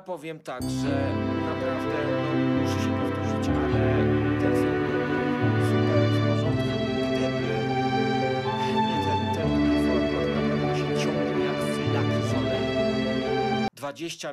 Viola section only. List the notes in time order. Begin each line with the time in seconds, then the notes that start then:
0.61 C4 E4
3.49 F#4
4.46 B3
6.47 A3 G4
9.43 F#4
12.32 A3 G4